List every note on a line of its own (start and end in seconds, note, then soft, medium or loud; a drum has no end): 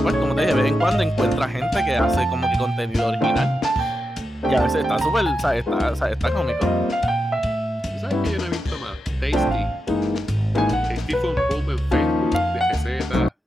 0.00 0.48 A3 medium
0.00 0.48 C#4 medium
0.00 0.48 D#4 medium
0.00 0.48 G#4 medium
0.10 0.50 B1 medium
0.10 0.38 C#5 medium
0.10 kick soft
0.10 ride medium
0.38 0.51 D#5 loud
0.50 0.90 A1 medium
0.50 0.75 A3 medium
0.50 0.75 C#4 medium
0.50 0.75 D#4 medium
0.50 0.75 G#4 medium
0.50 kick soft
0.50 hi-hat pedal medium
0.50 ride medium
0.55 0.79 C#5 medium
0.80 0.92 F5 loud
0.91 1.31 G#1 medium
0.91 1.31 D#5 medium
0.91 kick soft
0.91 hi-hat pedal medium
0.91 ride medium
1.18 1.30 A3 medium
1.18 1.31 C4 medium
1.18 1.31 D4 medium
1.18 1.31 F4 medium
1.18 snare soft
1.18 ride soft
1.31 1.71 A#1 medium
1.31 kick soft
1.31 ride medium
1.62 1.74 F5 medium
1.72 2.12 D2 medium
1.72 kick soft
1.72 snare soft
1.72 hi-hat pedal medium
1.72 ride medium
1.76 2.01 G5 medium
1.98 2.12 A3 medium
1.98 2.12 C4 medium
1.98 2.12 D4 medium
1.98 2.12 F4 medium
1.98 2.00 E5 medium
1.98 kick medium
2.03 2.15 F5 medium
2.13 2.53 F2 medium
2.13 2.41 A5 medium
2.13 kick soft
2.13 ride medium
2.43 2.80 G5 loud
2.54 2.94 A#2 medium
2.54 kick soft
2.54 ride medium
2.94 3.34 A2 medium
2.94 snare medium
2.94 hi-hat pedal medium
2.99 3.23 F5 medium
3.21 3.34 A3 medium
3.21 3.34 C4 medium
3.21 3.34 D4 medium
3.21 3.34 F4 medium
3.21 3.36 G5 loud
3.21 mid tom medium
3.35 3.61 C3 medium
3.35 3.64 F5 medium
3.35 snare medium
3.62 3.77 A5 loud
3.62 muted upright bass stroke soft
3.62 snare medium
3.76 4.16 A#2 medium
3.76 4.16 G5 medium
3.76 kick medium
3.76 crash medium
4.16 4.57 D2 medium
4.16 kick soft
4.16 hi-hat pedal medium
4.16 ride medium
4.43 4.95 A3 medium
4.43 4.96 C4 medium
4.43 4.96 D4 medium
4.43 4.96 G4 medium
4.43 4.58 G5 medium
4.57 4.97 D#2 medium
4.57 4.85 A5 medium
4.57 kick soft
4.57 ride medium
4.84 4.98 G5 medium
4.98 5.38 C#2 medium
4.98 5.26 A#5 loud
4.98 kick soft
4.98 ride medium
5.26 5.64 G#5 medium
5.39 5.64 B1 medium
5.39 kick soft
5.39 hi-hat pedal medium
5.39 ride medium
5.66 5.79 G#3 medium
5.66 5.79 B3 medium
5.66 5.79 D#4 medium
5.66 5.80 F4 medium
5.66 muted upright bass stroke soft
5.80 6.20 C#2 medium
5.80 kick soft
5.80 ride medium
6.21 6.61 D#2 medium
6.21 kick soft
6.21 ride medium
6.26 6.50 C5 medium
6.49 6.62 D5 medium
6.61 6.87 F2 medium
6.61 6.86 G3 medium
6.61 6.86 A#3 medium
6.61 6.86 C4 medium
6.61 6.87 F4 medium
6.61 kick soft
6.61 hi-hat pedal medium
6.61 ride medium
6.66 6.90 D#5 medium
6.89 7.04 F5 medium
6.89 muted upright bass stroke soft
6.89 snare soft
7.03 7.42 A#2 medium
7.03 7.05 F#5 medium
7.03 kick soft
7.03 ride medium
7.08 7.32 G5 medium
7.32 8.22 E5 medium
7.43 7.83 A2 medium
7.43 kick soft
7.43 ride medium
7.84 8.24 G2 medium
7.84 kick soft
7.84 hi-hat pedal medium
7.84 ride medium
8.11 8.23 G3 medium
8.11 8.24 B3 medium
8.11 8.24 C#4 medium
8.11 8.24 E4 medium
8.11 ride soft
8.24 8.65 E2 medium
8.24 snare medium
8.24 hi-hat pedal medium
8.38 snare medium
8.52 snare medium
8.65 8.91 D2 medium
8.65 kick medium
8.65 crash medium
8.93 muted upright bass stroke soft
9.06 9.46 C2 medium
9.06 kick soft
9.06 hi-hat pedal medium
9.06 ride medium
9.33 9.46 F3 medium
9.33 9.46 A3 medium
9.33 9.46 C4 medium
9.33 9.46 D4 medium
9.33 9.48 G5 medium
9.33 ride medium
9.47 9.72 A1 medium
9.47 9.75 F5 medium
9.47 kick soft
9.75 muted upright bass stroke soft
9.87 10.27 F#1 medium
9.87 10.12 E3 medium
9.87 10.12 G#3 medium
9.87 10.12 A#3 medium
9.87 10.12 D#4 medium
9.87 kick soft
9.87 ride medium
10.01 snare soft
10.15 snare soft
10.28 10.68 G#1 medium
10.28 kick soft
10.28 hi-hat pedal medium
10.28 ride medium
10.55 10.68 E3 medium
10.55 10.68 G#3 medium
10.55 10.68 A#3 medium
10.55 10.69 D#4 medium
10.55 10.70 G#5 loud
10.55 ride soft
10.69 11.09 A#1 medium
10.69 10.88 F#5 medium
10.69 kick soft
10.69 hi-hat pedal medium
10.69 ride medium
10.83 snare soft
10.96 snare soft
10.96 ride soft
11.10 11.50 B1 medium
11.10 11.38 B4 medium
11.10 kick soft
11.10 ride medium
11.37 11.51 C#5 medium
11.37 kick medium
11.51 11.91 C#2 medium
11.51 kick soft
11.51 hi-hat pedal medium
11.51 ride medium
11.78 ride soft
11.91 12.31 D#2 medium
11.91 12.32 F3 medium
11.91 12.32 A#3 medium
11.91 12.33 C#4 medium
11.91 12.33 D#4 medium
11.91 kick soft
11.91 ride medium
12.32 12.72 F2 medium
12.32 12.60 F5 loud
12.32 kick soft
12.32 ride medium
12.61 12.69 F#5 loud
12.72 13.13 D2 medium
12.72 snare medium
12.72 hi-hat pedal medium
13.00 snare medium
13.13 13.29 C2 medium
13.13 13.29 F#3 medium
13.13 13.29 A3 medium
13.13 13.29 C4 medium
13.13 13.29 D#4 medium
13.13 hi-hat pedal medium
13.13 high tom medium